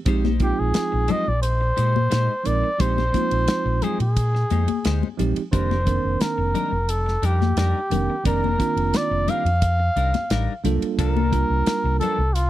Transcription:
0.05 A#1 F3 G#3 C4 D#4 G4 C5, kick, hi-hat pedal, ride
0.25 D#4 G4 C5, snare, high conga
0.40 F3 G#3 C4 D#4 F4 G4, muted clean electric guitar stroke, kick, hi-hat pedal, ride
0.59 A#1 G#4
0.74 muted clean electric guitar stroke, muted fingered electric bass stroke, snare, hi-hat pedal, ride
0.92 A#1, muted clean electric guitar stroke
1.08 G#3 D#4 G4 C5 D#5, hi-hat pedal, ride, low conga
1.27 A#1 D5, muted clean electric guitar stroke
1.42 C5, hi-hat pedal, ride
1.61 muted clean electric guitar stroke
1.76 A#2 G#3 D#4 G4 C5, hi-hat pedal, ride
1.94 muted clean electric guitar stroke, high conga
2.10 A#2 G#3 D#4 G4 C5, snare, hi-hat pedal, ride
2.44 A#1 F3 G#3 C4 D#4 A#4 D5, muted clean electric guitar stroke, hi-hat pedal, ride
2.64 muted clean electric guitar stroke
2.78 A#1 F3 G#3 C4 D#4 G4 C5, kick, hi-hat pedal, ride
2.98 D#4 G4 C5, snare, high conga
3.13 F3 G#3 C4 D#4 F4, muted clean electric guitar stroke, kick, hi-hat pedal, ride, high conga
3.31 A#1, ride
3.47 muted clean electric guitar stroke, snare, hi-hat pedal, ride
3.65 A#1, muted clean electric guitar stroke
3.82 G#3 D#4 G4 G#4 C5, hi-hat pedal, ride, low conga
4.00 A#2 G#4, muted clean electric guitar stroke, ride
4.16 kick, hi-hat pedal, ride
4.35 muted clean electric guitar stroke, snare
4.50 F2 G#3 D#4 G4 C5, hi-hat pedal, ride, high conga
4.68 muted clean electric guitar stroke, muted fingered electric bass stroke, ride, high conga
4.85 D2 G#3 D#4 G4 C5, snare, hi-hat pedal, ride
5.03 high conga
5.18 A#1 F3 G#3 C4 D#4 G4, muted clean electric guitar stroke, hi-hat pedal, ride, low conga
5.36 muted clean electric guitar stroke, muted fingered electric bass stroke, ride
5.52 F1 D#3 G3 A#3 C4 D4 D#4 G4 A#4 C5, kick, hi-hat pedal, ride
5.71 D4 D#4 A#4, snare, high conga
5.85 D#3 A#3 C4 D4 A#4, muted clean electric guitar stroke, kick, hi-hat pedal, ride
6.05 F1
6.20 A#4, muted fingered electric bass stroke, muted clean electric guitar stroke, snare, hi-hat pedal, ride
6.38 F1, muted clean electric guitar stroke
6.54 G3 D4 D#4 A#4, hi-hat pedal, ride, low conga
6.72 F1, muted clean electric guitar stroke
6.89 A4, hi-hat pedal, ride
7.06 muted clean electric guitar stroke, snare
7.22 F2 G3 D4 D#4 G4 A#4, hi-hat pedal, ride
7.41 muted clean electric guitar stroke, snare, high conga
7.56 F2 G3 D4 D#4 A#4, snare, hi-hat pedal, ride
7.90 F1 D#3 A#3 C4 D4 A#4, muted clean electric guitar stroke, hi-hat pedal, ride, low conga
8.10 muted clean electric guitar stroke
8.24 F1 D#3 G3 A#3 C4 D4 D#4 A#4, kick, hi-hat pedal, ride
8.44 D4 D#4 A#4, high conga
8.58 D#3 A#3 C4 D4 F4, muted clean electric guitar stroke, kick, hi-hat pedal, ride
8.76 F1, ride
8.94 D5, muted clean electric guitar stroke, snare, hi-hat pedal, ride
9.11 F1, muted clean electric guitar stroke
9.28 G3 D4 D#4 A#4 F5, hi-hat pedal, ride, low conga
9.45 F2, muted clean electric guitar stroke, ride
9.62 kick, hi-hat pedal, ride
9.79 muted clean electric guitar stroke
9.96 C2 G3 D4 D#4 A#4, hi-hat pedal, ride
10.13 muted fingered electric bass stroke, muted clean electric guitar stroke, snare, ride, high conga
10.30 A1 G3 D4 D#4 A#4, snare, hi-hat pedal, ride
10.64 C2 G3 A#3 D4 F4 A4, muted clean electric guitar stroke, hi-hat pedal, ride, low conga
10.82 muted fingered electric bass stroke, muted clean electric guitar stroke, ride
10.98 C2 F3 A#3 D4 A4 A#4, kick, hi-hat pedal, ride
11.16 A#3 D4 A4, high conga
11.31 G3 A#3 D4 F4 A#4, muted clean electric guitar stroke, kick, hi-hat pedal, ride
11.50 C2
11.66 muted fingered electric bass stroke, muted clean electric guitar stroke, snare, hi-hat pedal, ride
11.84 C2, muted clean electric guitar stroke
12.00 F3 A#3 D4 A4, hi-hat pedal, ride, low conga
12.18 C2, muted clean electric guitar stroke
12.35 F4, hi-hat pedal, ride

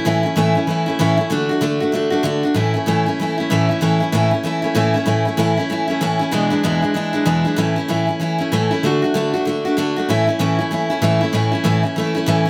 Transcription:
0.05 A2 E3 A3 C#4 E4
0.23 A3 C#4 E4
0.36 A2 E3 A3 C#4 E4
0.55 A3 C#4 E4
0.67 E3 A3 C#4 E4
0.86 A3 C#4 E4
0.99 A2 E3 A3 C#4 E4
1.17 A3 C#4 E4
1.30 D3 A3 D4 F#4
1.49 A3 D4 F#4
1.61 D3 A3 D4 F#4
1.80 A3 D4 F#4
1.92 D3 A3 D4 F#4
2.10 A3 D4 F#4
2.23 D3 A3 D4 F#4
2.43 A3 D4 F#4
2.54 A2 E3 A3 C#4 E4
2.74 A3 C#4 E4
2.86 A2 E3 A3 C#4 E4
3.06 A3 C#4 E4
3.20 E3 A3 C#4 E4
3.38 A3 C#4 E4
3.50 A2 E3 A3 C#4 E4
3.69 A3 C#4 E4
3.81 A2 E3 A3 C#4 E4
4.00 A3 C#4 E4
4.12 A2 E3 A3 C#4 E4
4.31 A3 C#4 E4
4.43 E3 A3 C#4 E4
4.62 A3 C#4 E4
4.75 A2 E3 A3 C#4 E4
4.94 A3 C#4 E4
5.06 A2 E3 A3 C#4 E4
5.25 A3 C#4 E4
5.37 A2 E3 A3 C#4 E4
5.57 A3 C#4 E4
5.70 E3 A3 C#4 E4
5.88 A3 C#4 E4
6.01 A2 E3 A3 C#4 E4
6.19 A3 C#4 E4
6.31 E2 B2 E3 G#3 D4 E4
6.50 E3 G#3 D4 E4
6.64 E2 B2 E3 G#3 D4 E4
6.82 E3 G#3 D4 E4
6.94 E3 G#3 D4 E4
7.13 E3 G#3 D4 E4
7.26 E2 B2 E3 G#3 D4 E4
7.45 E3 G#3 D4 E4
7.56 A2 E3 A3 C#4 E4
7.76 A3 C#4 E4
7.88 A2 E3 A3 C#4 E4
8.07 A3 C#4 E4
8.20 E3 A3 C#4 E4
8.38 A3 C#4 E4
8.52 A2 E3 A3 C#4 E4
8.71 A3 C#4 E4
8.83 D3 A3 D4 F#4
9.02 A3 D4 F#4
9.14 D3 A3 D4 F#4
9.34 A3 D4 F#4
9.45 D3 A3 D4 F#4
9.65 A3 D4 F#4
9.77 D3 A3 D4 F#4
9.96 A3 D4 F#4
10.09 A2 E3 A3 C#4 E4
10.27 A3 C#4 E4
10.39 A2 E3 A3 C#4 E4
10.59 A3 C#4 E4
10.71 E3 A3 C#4 E4
10.90 A3 C#4 E4
11.02 A2 E3 A3 C#4 E4
11.21 A3 C#4 E4
11.33 A2 E3 A3 C#4 E4
11.52 A3 C#4 E4
11.64 A2 E3 A3 C#4 E4
11.83 A3 C#4 E4
11.96 E3 A3 C#4 E4
12.15 A3 C#4 E4
12.26 A2 E3 A3 C#4 E4
12.45 E4

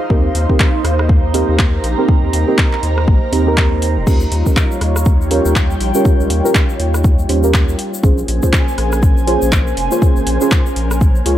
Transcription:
Already playing: D#4 C5 F5
0.10 D#2 A#3 C4 D#4 G4 A#4 C5, kick
0.35 D#2, open hi-hat
0.49 C4 D#4 G4 A#4, kick
0.60 kick, clap
0.84 D#2, cross-stick, open hi-hat
0.99 cross-stick
1.04 A#5
1.09 kick
1.34 C4 D#4 G4 A#4, open hi-hat
1.49 D#2
1.59 kick, clap
1.84 A#1, open hi-hat
1.98 C4 D#4 G4 A#4
2.08 C4 G4 A#4, kick
2.23 D#2
2.33 D#2, open hi-hat
2.48 C4 D#4 G4 A#4
2.58 kick, clap
2.73 clap
2.83 D#2, open hi-hat
2.98 cross-stick
3.08 A#1, kick
3.32 D#2 C4 D#4 G4 C5, open hi-hat
3.46 C4 D#4 G4 A#4
3.57 kick, clap
3.82 open hi-hat
3.97 D#1
4.06 D#2 G3 C#4 F4 G4 A#4 C#5, kick, crash, shaker
4.20 shaker
4.32 D#2, open hi-hat
4.43 C#4 F4 G4 A#4 C#5, kick, shaker
4.56 kick, clap, shaker
4.72 shaker
4.81 D#2, cross-stick, open hi-hat
4.96 cross-stick, shaker
5.01 G5
5.05 kick, shaker
5.21 shaker
5.30 C#4 F4 G4 A#4, open hi-hat
5.45 D#2, shaker
5.56 kick, clap, shaker
5.71 shaker
5.80 A#1, open hi-hat
5.94 C#4 F4 G4 A#4, shaker
6.05 C#4 G4 A#4, kick, shaker
6.20 C#2, shaker
6.30 D#2, open hi-hat
6.44 C#4 F4 G4 A#4, shaker
6.55 kick, clap, shaker
6.69 shaker
6.80 D#2, open hi-hat
6.94 cross-stick, shaker
7.04 kick, shaker
7.19 shaker
7.29 D#2 C#4 F4 G4 C5, open hi-hat
7.43 C#4 F4 G4 A#4, shaker
7.54 kick, clap, shaker
7.69 shaker
7.79 A#3 C#4 G#4 C5, open hi-hat
7.94 shaker
8.03 A#1 C#4 F4 G#4 C5 G#5, kick, shaker
8.18 shaker
8.26 A#1 C5, open hi-hat
8.43 C#4 F4 G#4 C5, kick, shaker
8.53 kick, clap, shaker
8.68 shaker
8.78 A#1, cross-stick, open hi-hat
8.92 cross-stick, shaker
9.03 kick, shaker
9.18 shaker
9.27 C#4 F4 G#4 C5, open hi-hat
9.42 A#1, shaker
9.52 kick, clap, shaker
9.67 shaker
9.77 F1 A#4, open hi-hat
9.91 C#4 F4 G#4 C5, shaker
10.02 C#4 F4 G#4 C5, kick, shaker
10.16 G#1, shaker
10.27 A#1, open hi-hat
10.41 C#4 F4 G#4 C5, shaker
10.51 kick, clap, shaker
10.66 shaker
10.76 A#1, open hi-hat
10.91 cross-stick, shaker
11.01 kick, shaker
11.16 shaker
11.25 C#2 C#4 F4 G#4 C#5, open hi-hat

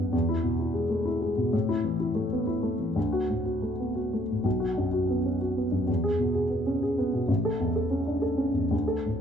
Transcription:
Already playing: B1 F#2 B3 C#4 F#4
0.12 E2
0.29 E4
0.44 B2
0.59 E4
0.74 G#3
0.90 A3
1.05 E4
1.21 G#3
1.37 B2
1.53 A2
1.69 E4
1.85 E3
2.00 E4
2.15 A3
2.32 B3
2.47 E4
2.63 A3
2.79 E3
2.96 D2
3.12 F#4
3.30 A2
3.45 F#4
3.62 A3
3.80 B3
3.95 F#4
4.13 A3
4.31 A2
4.44 B1
4.60 F#4
4.77 F#2
4.93 F#4
5.10 B3
5.25 C#4
5.41 F#4
5.57 B3
5.72 F#2
5.87 E2
6.04 G#4
6.19 B2
6.34 G#4
6.50 B3
6.66 C#4
6.83 G#4
6.98 B3
7.13 B2
7.28 A1
7.45 A4
7.60 E2
7.76 A4
7.91 C#4
8.07 D4
8.22 A4
8.37 C#4
8.53 E2
8.71 D2
8.88 A4
9.06 A2

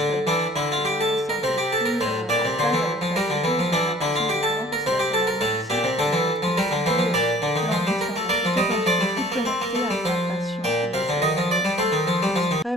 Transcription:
Already playing: A4
0.00 D3
0.27 E3 D4
0.56 D3 E4
0.72 F4
0.85 G4
1.01 A4
1.29 A#4
1.43 C3 C5
1.58 G4
1.73 A4
1.85 A#4
2.01 A2 C5
2.29 A#2 D5
2.45 C3
2.59 D3 C5
2.73 E3
3.01 F3
3.16 G3 A#4
3.30 D3
3.44 E3
3.59 F3
3.73 E3 D4
4.01 D3 E4
4.16 F4
4.29 G4
4.43 A4
4.72 A#4
4.86 C3 C5
4.99 G4
5.14 A4
5.27 A#4
5.41 A2 A4
5.70 A#2 G4
5.84 C3
5.99 D3 A4
6.13 E3
6.42 F3
6.57 G3 A#4
6.71 D3
6.86 E3 C5
6.98 F3
7.14 A#2 D5
7.42 D3
7.56 D#3
7.71 F3 C5
7.87 G3
8.01 A#4
8.16 A3
8.29 A#3 D5
8.45 F3
8.57 G3 D#5
8.71 A3
8.86 F3 D5
9.01 G3
9.17 A3
9.32 A#3
9.45 C4
9.61 A#3
9.75 A3
9.90 G3
10.05 F3 C5
10.64 A#2 G5
10.94 C3 F5
11.09 D3
11.22 D#3 D#5
11.37 F3
11.51 D5
11.65 G3
11.78 A3 C5
11.92 D#3
12.07 F3
12.22 G3
12.36 F3
12.51 D#3

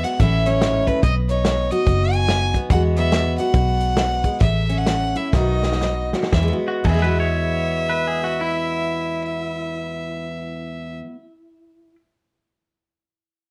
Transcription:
Already playing: E3 G#3 B3
0.04 F#4 F#5, closed hi-hat
0.20 A1 A2 E3 A3 C#4 E4 E5, kick, closed hi-hat
0.46 C#4 C#5, closed hi-hat
0.62 G#2, snare, closed hi-hat
0.87 A2 B4, kick, closed hi-hat
1.03 B1 B2 B3 D#5, kick, closed hi-hat
1.29 D#4 C#5, closed hi-hat
1.45 D#3, snare, closed hi-hat
1.71 F#4 D#5, closed hi-hat
1.86 F#1 F#2, kick, closed hi-hat
2.13 G#5, closed hi-hat
2.28 D#3, snare, closed hi-hat
2.54 B3, kick, closed hi-hat
2.70 E2 E3 G#3 B3 F#4 F#5, kick, closed hi-hat
2.96 B3 E5, closed hi-hat
3.12 E3, snare, closed hi-hat
3.38 F#4 F#5, closed hi-hat
3.54 B1 B2, kick, closed hi-hat
3.81 closed hi-hat
3.97 E3, snare, closed hi-hat
4.24 G#3, kick, closed hi-hat
4.40 A1 A2 A3 E5, kick, closed hi-hat
4.69 C#4, closed hi-hat
4.78 F#5
4.86 E3, snare, closed hi-hat
5.15 E4 E5, closed hi-hat
5.33 B1 B2 D#3 B3 D#4 F#4 D#5, kick, snare
5.63 D#4, snare
5.72 snare
5.81 D#3, snare
6.13 F#4, snare
6.23 snare
6.32 E2 E5, kick, snare
6.38 E3
6.43 G#3
6.48 B3
6.53 F#4
6.68 F#4
6.84 E2 G#4 E5, kick, crash
6.89 E3
6.94 G#3
6.99 B3 B4
7.04 F#4
7.20 C#5
7.89 B4
8.07 G#4
8.24 F#4
8.41 E4

